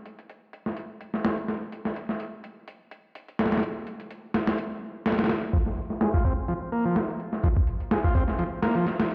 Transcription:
0.06 closed hi-hat medium
0.19 closed hi-hat soft
0.30 closed hi-hat medium
0.53 closed hi-hat medium
0.66 snare soft
0.77 closed hi-hat medium
1.01 closed hi-hat medium
1.14 snare soft
1.25 snare medium
1.25 closed hi-hat medium
1.38 closed hi-hat soft
1.48 snare soft
1.48 closed hi-hat medium
1.72 closed hi-hat medium
1.85 snare soft
1.96 closed hi-hat medium
2.09 snare soft
2.20 closed hi-hat medium
2.44 closed hi-hat medium
2.68 closed hi-hat medium
2.91 closed hi-hat medium
3.15 closed hi-hat medium
3.28 closed hi-hat soft
3.39 snare medium
3.39 closed hi-hat medium
3.46 snare medium
3.46 closed hi-hat medium
3.52 snare medium
3.52 closed hi-hat medium
3.58 snare medium
3.58 closed hi-hat medium
3.63 closed hi-hat medium
3.87 closed hi-hat medium
4.00 closed hi-hat soft
4.11 closed hi-hat medium
4.34 snare loud
4.34 closed hi-hat medium
4.47 snare loud
4.47 closed hi-hat medium
4.58 closed hi-hat medium
5.06 snare medium
5.06 closed hi-hat medium
5.12 snare medium
5.12 closed hi-hat medium
5.19 snare medium
5.19 closed hi-hat medium
5.24 snare medium
5.24 closed hi-hat medium
5.29 snare medium
5.29 closed hi-hat medium
5.53 5.58 F3 medium
5.53 kick loud
5.53 closed hi-hat medium
5.66 snare soft
5.77 closed hi-hat medium
5.90 snare soft
6.01 6.09 G#3 medium
6.01 snare loud
6.01 closed hi-hat medium
6.14 6.24 F4 medium
6.14 kick medium
6.25 6.33 C4 medium
6.25 kick medium
6.25 closed hi-hat medium
6.48 6.54 F3 medium
6.48 closed hi-hat medium
6.72 6.85 A#3 medium
6.72 closed hi-hat medium
6.85 6.96 F3 medium
6.96 snare loud
6.96 closed hi-hat medium
7.09 closed hi-hat soft
7.20 closed hi-hat medium
7.33 snare soft
7.44 7.49 F3 medium
7.44 kick loud
7.44 closed hi-hat medium
7.57 kick medium
7.67 closed hi-hat medium
7.80 closed hi-hat soft
7.91 8.00 G#3 medium
7.91 snare loud
7.91 closed hi-hat medium
8.04 8.14 F4 medium
8.04 kick medium
8.15 8.24 C4 medium
8.15 kick medium
8.15 closed hi-hat medium
8.28 snare soft
8.38 8.44 F3 medium
8.38 closed hi-hat medium
8.62 8.75 A#3 medium
8.62 snare loud
8.62 closed hi-hat medium
8.75 8.86 F3 loud
8.75 closed hi-hat soft
8.87 snare soft
8.87 closed hi-hat medium
9.00 snare loud
9.00 closed hi-hat medium
9.10 closed hi-hat soft

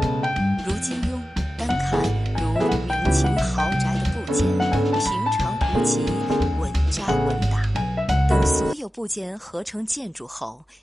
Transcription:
0.00 0.35 B2 medium
0.00 0.20 C#3 medium
0.00 0.21 G#3 medium
0.00 0.20 A3 medium
0.00 0.21 B3 medium
0.00 0.21 A5 loud
0.00 hi-hat pedal medium
0.00 ride medium
0.23 1.54 G5 loud
0.23 ride medium
0.36 0.56 G2 medium
0.36 ride medium
0.57 muted upright bass stroke soft
0.57 snare soft
0.69 1.02 F2 medium
0.69 hi-hat pedal medium
0.69 ride medium
0.91 snare medium
0.91 ride soft
1.03 1.36 E2 medium
1.03 ride medium
1.36 1.69 D2 loud
1.36 hi-hat pedal medium
1.36 ride medium
1.59 snare soft
1.59 ride soft
1.69 2.03 F#1 medium
1.69 2.39 F#5 loud
1.69 ride medium
1.92 2.03 E3 medium
1.92 2.03 A3 medium
1.92 2.03 B3 medium
1.92 2.04 G#4 medium
1.92 snare medium
2.04 2.37 G#1 medium
2.04 hi-hat pedal medium
2.04 ride medium
2.26 ride soft
2.35 2.58 A1 medium
2.35 2.59 G#5 medium
2.35 ride medium
2.56 2.69 E5 medium
2.56 muted upright bass stroke soft
2.56 snare medium
2.60 2.71 E3 medium
2.60 2.71 A3 medium
2.60 2.71 B3 medium
2.60 2.71 G#4 medium
2.69 3.04 B1 medium
2.69 2.74 F#5 medium
2.69 hi-hat pedal medium
2.69 ride medium
2.90 3.26 G5 loud
2.90 ride medium
3.05 3.38 C#2 loud
3.05 3.24 E3 medium
3.05 3.24 B3 medium
3.05 3.24 C#4 medium
3.05 3.25 G4 medium
3.05 ride medium
3.24 3.38 F#5 medium
3.24 ride soft
3.37 3.71 B1 medium
3.37 3.42 E5 medium
3.37 hi-hat pedal medium
3.37 ride medium
3.58 4.22 G5 loud
3.58 ride medium
3.72 4.05 C2 medium
3.72 ride medium
3.83 snare soft
3.94 snare medium
4.05 4.38 E2 medium
4.05 hi-hat pedal medium
4.05 ride medium
4.27 4.71 D3 medium
4.27 4.71 B3 medium
4.27 4.71 C#4 medium
4.27 4.71 A4 medium
4.27 ride soft
4.39 4.72 F#2 medium
4.39 ride medium
4.60 4.73 F#5 loud
4.60 snare medium
4.72 5.05 G#2 medium
4.72 4.93 D3 medium
4.72 4.93 B3 medium
4.72 4.93 C#4 medium
4.72 4.93 A4 medium
4.72 4.77 G#5 medium
4.72 hi-hat pedal medium
4.72 ride medium
4.84 snare soft
4.93 5.05 A5 loud
4.93 snare soft
4.93 ride medium
5.05 5.39 A2 medium
5.05 5.26 B5 medium
5.05 ride medium
5.26 5.58 A5 loud
5.39 5.60 B2 medium
5.39 hi-hat pedal medium
5.39 ride medium
5.61 6.92 G#5 loud
5.61 muted upright bass stroke soft
5.61 kick medium
5.61 crash medium
5.73 6.06 A#2 medium
5.73 6.25 D3 medium
5.73 6.25 A#3 medium
5.73 6.25 C4 medium
5.73 6.25 G#4 medium
6.07 6.27 G#2 medium
6.07 hi-hat pedal medium
6.07 ride medium
6.19 snare soft
6.28 6.40 D3 medium
6.28 6.40 A#3 medium
6.28 6.40 C4 medium
6.28 6.41 G#4 medium
6.28 muted upright bass stroke soft
6.28 snare soft
6.40 6.52 F2 medium
6.40 ride medium
6.52 6.63 D2 medium
6.63 6.74 A#1 medium
6.74 6.94 D2 medium
6.74 hi-hat pedal medium
6.74 ride medium
6.86 snare soft
6.96 muted upright bass stroke soft
6.96 snare medium
6.96 ride medium
7.08 7.40 A1 medium
7.08 7.28 C#3 medium
7.08 7.28 A3 medium
7.08 7.28 B3 medium
7.08 7.28 G#4 medium
7.08 7.59 F#5 loud
7.08 ride medium
7.30 ride medium
7.42 7.74 G#1 medium
7.42 hi-hat pedal medium
7.42 ride medium
7.64 ride medium
7.75 8.08 B1 medium
7.75 7.98 G#5 medium
7.75 ride medium
7.97 8.02 E5 medium
8.09 8.41 C#2 medium
8.09 8.31 F#5 loud
8.09 hi-hat pedal medium
8.09 ride medium
8.31 8.73 D#3 medium
8.31 8.73 A3 medium
8.31 8.73 C#4 medium
8.31 8.73 F#4 medium
8.31 8.73 B5 medium
8.42 8.62 D#2 loud
8.42 ride medium
8.64 muted upright bass stroke soft

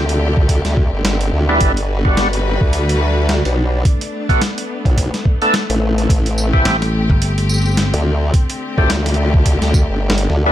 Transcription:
0.00 0.62 D2 medium
0.00 1.59 D3 medium
0.00 1.59 A3 medium
0.00 1.57 C4 medium
0.00 1.57 G4 medium
0.09 closed hi-hat soft
0.37 kick loud
0.49 kick medium
0.49 closed hi-hat medium
0.65 0.91 D2 loud
0.65 snare soft
0.65 closed hi-hat soft
0.77 kick loud
0.93 1.31 G1 medium
1.05 snare loud
1.05 closed hi-hat medium
1.21 closed hi-hat soft
1.33 1.59 D2 medium
1.49 1.72 G3 medium
1.49 1.72 B3 medium
1.49 1.72 D4 medium
1.49 1.72 E4 loud
1.61 2.15 G1 medium
1.61 3.83 G3 medium
1.61 6.06 D4 medium
1.61 3.83 F#4 medium
1.61 3.83 B4 medium
1.61 kick loud
1.61 closed hi-hat medium
1.77 closed hi-hat soft
2.05 2.28 G3 medium
2.05 2.28 B3 medium
2.05 2.28 D4 medium
2.05 2.28 F#4 medium
2.05 kick loud
2.17 2.59 G1 medium
2.17 snare loud
2.17 closed hi-hat medium
2.33 closed hi-hat soft
2.61 3.43 D2 medium
2.61 kick loud
2.73 closed hi-hat medium
2.89 closed hi-hat soft
3.29 snare loud
3.29 closed hi-hat medium
3.45 3.84 B1 medium
3.45 closed hi-hat medium
3.85 8.30 A3 medium
3.85 6.08 B3 medium
3.85 kick loud
3.85 closed hi-hat medium
4.01 closed hi-hat medium
4.29 4.42 A3 medium
4.29 4.42 B3 medium
4.29 4.42 D4 medium
4.29 4.42 F#4 medium
4.29 kick loud
4.29 closed hi-hat soft
4.42 snare loud
4.42 closed hi-hat medium
4.58 closed hi-hat medium
4.85 5.11 B1 medium
4.85 kick loud
4.85 closed hi-hat soft
4.97 kick medium
4.97 closed hi-hat medium
5.14 snare soft
5.14 closed hi-hat medium
5.25 kick loud
5.42 5.55 A3 medium
5.42 5.55 B3 medium
5.42 5.55 D4 medium
5.42 5.55 A4 loud
5.42 closed hi-hat soft
5.54 snare loud
5.54 closed hi-hat medium
5.70 6.08 A1 medium
5.70 closed hi-hat medium
5.98 closed hi-hat soft
6.09 6.64 A1 medium
6.09 10.52 C4 medium
6.09 8.32 G4 medium
6.09 kick loud
6.09 closed hi-hat medium
6.26 closed hi-hat medium
6.38 tambourine medium
6.53 6.77 A3 medium
6.53 6.77 C4 medium
6.53 6.77 E4 medium
6.53 6.77 G4 medium
6.53 kick loud
6.65 7.07 A1 medium
6.65 snare loud
6.65 closed hi-hat medium
6.82 snare medium
6.82 closed hi-hat medium
7.10 7.91 G1 loud
7.10 kick loud
7.22 closed hi-hat medium
7.38 closed hi-hat medium
7.49 tambourine medium
7.54 tambourine soft
7.58 tambourine soft
7.62 tambourine soft
7.66 tambourine soft
7.68 tambourine soft
7.71 tambourine soft
7.74 snare loud
7.74 closed hi-hat medium
7.74 tambourine soft
7.94 8.32 D2 medium
7.94 closed hi-hat medium
8.33 10.52 D3 medium
8.33 10.52 A3 medium
8.33 10.52 G4 medium
8.33 kick loud
8.33 closed hi-hat medium
8.50 closed hi-hat medium
8.78 9.59 D2 loud
8.78 8.91 A3 medium
8.78 8.91 C4 medium
8.78 8.91 D4 medium
8.78 8.91 G4 loud
8.78 kick loud
8.90 snare loud
8.90 closed hi-hat medium
9.06 snare medium
9.06 closed hi-hat medium
9.09 closed hi-hat soft
9.14 closed hi-hat soft
9.34 kick loud
9.46 kick medium
9.46 closed hi-hat medium
9.62 9.87 D2 loud
9.62 snare soft
9.62 closed hi-hat medium
9.74 kick loud
9.74 tambourine medium
9.90 10.28 G1 loud
10.10 snare loud
10.18 closed hi-hat medium
10.30 10.52 D2 loud
10.30 snare soft
10.46 10.52 G3 medium
10.46 10.52 B3 medium
10.46 10.52 D4 medium
10.46 10.52 E4 loud

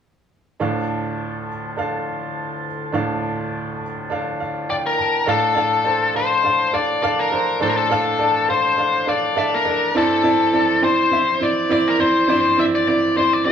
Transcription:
0.60 5.24 D2 medium
0.60 2.90 D2 medium
0.60 2.90 A2 medium
0.60 5.24 D3 soft
0.60 1.48 D4 medium
0.60 5.24 F4 soft
0.60 1.48 A4 medium
0.60 1.49 F5 medium
0.60 5.24 A5 medium
1.77 2.65 D4 medium
1.77 2.66 A4 medium
1.77 2.66 F5 medium
2.92 5.24 D2 medium
2.92 5.23 A2 medium
2.92 3.81 D4 medium
2.92 3.82 A4 medium
2.92 3.83 F5 medium
4.10 4.99 D4 medium
4.10 4.99 A4 medium
4.10 4.39 F5 medium
4.40 4.67 F5 medium
4.70 4.75 D5 medium
4.70 4.97 G5 medium
4.86 5.29 A#4 medium
4.98 5.26 A5 medium
5.26 6.11 A2 soft
5.26 5.50 D4 medium
5.26 5.50 A4 medium
5.26 6.16 A4 medium
5.26 5.51 F5 medium
5.55 5.79 D4 medium
5.55 5.80 A4 medium
5.55 5.80 F5 medium
5.84 6.08 D4 medium
5.84 6.09 A4 medium
5.84 6.09 C5 medium
6.14 6.38 D4 medium
6.14 6.38 A4 soft
6.14 6.76 C5 medium
6.14 6.39 F5 medium
6.43 6.67 D4 medium
6.43 6.68 A4 soft
6.43 6.68 F5 medium
6.73 6.96 D4 soft
6.73 6.97 A4 soft
6.73 7.01 D5 medium
6.73 6.97 F5 medium
7.02 7.26 D4 medium
7.02 7.26 A4 medium
7.02 7.20 D5 medium
7.02 7.26 F5 medium
7.19 7.59 A#4 medium
7.31 7.55 D4 medium
7.31 7.55 A4 medium
7.31 7.56 C5 medium
7.60 8.45 A2 soft
7.60 7.84 D4 medium
7.60 7.84 A4 medium
7.60 7.69 A4 medium
7.60 7.85 C5 medium
7.69 7.77 A#4 medium
7.77 8.50 A4 medium
7.90 8.13 D4 medium
7.90 8.14 A4 medium
7.90 8.14 F5 medium
8.18 8.42 D4 medium
8.18 8.43 A4 medium
8.18 8.43 D5 medium
8.47 8.71 D4 soft
8.47 8.72 A4 soft
8.47 9.10 C5 medium
8.47 8.72 F5 medium
8.77 9.01 D4 medium
8.77 9.01 A4 medium
8.77 9.02 F5 medium
9.06 9.30 D4 medium
9.06 9.31 A4 medium
9.06 9.37 D5 medium
9.06 9.31 F5 medium
9.35 9.59 D4 medium
9.35 9.60 A4 medium
9.35 9.55 D5 medium
9.35 9.60 E5 medium
9.54 9.97 A#4 medium
9.65 9.89 D4 medium
9.65 9.89 A4 medium
9.65 9.90 D5 medium
9.95 10.79 G2 medium
9.95 10.18 C4 medium
9.95 10.19 E4 medium
9.95 10.84 A4 medium
9.95 10.19 D5 medium
10.23 10.47 C4 medium
10.23 10.47 E4 medium
10.23 10.48 D5 medium
10.52 10.76 C4 medium
10.52 10.77 E4 medium
10.52 10.77 D5 medium
10.82 11.05 C4 soft
10.82 11.06 E4 soft
10.82 11.44 C5 medium
10.82 11.06 D5 medium
11.11 11.35 C4 medium
11.11 11.35 E4 soft
11.11 11.36 E5 medium
11.40 11.64 C4 medium
11.40 11.65 E4 soft
11.40 11.65 D5 medium
11.40 11.71 D5 medium
11.69 11.93 C4 medium
11.69 11.94 E4 medium
11.69 11.94 D5 medium
11.69 11.89 D5 medium
11.88 12.00 A#4 medium
11.99 12.23 C4 medium
11.99 12.23 E4 medium
11.99 12.28 C5 medium
11.99 12.24 D5 medium
12.28 13.13 G2 soft
12.28 12.52 C4 medium
12.28 12.52 E4 medium
12.28 12.60 C5 medium
12.28 12.53 D5 medium
12.57 12.81 C4 medium
12.57 12.82 E4 medium
12.57 12.82 D5 medium
12.57 12.64 E5 medium
12.75 12.87 D5 medium
12.87 13.11 C4 medium
12.87 13.11 E4 medium
12.87 13.17 D5 medium
12.87 13.11 D5 medium
13.16 13.40 C4 medium
13.16 13.40 E4 soft
13.16 13.33 C5 medium
13.16 13.41 D5 medium
13.33 13.45 D5 medium
13.45 13.52 C4 medium
13.45 13.52 E4 medium
13.45 13.52 G4 medium
13.45 13.52 E5 medium

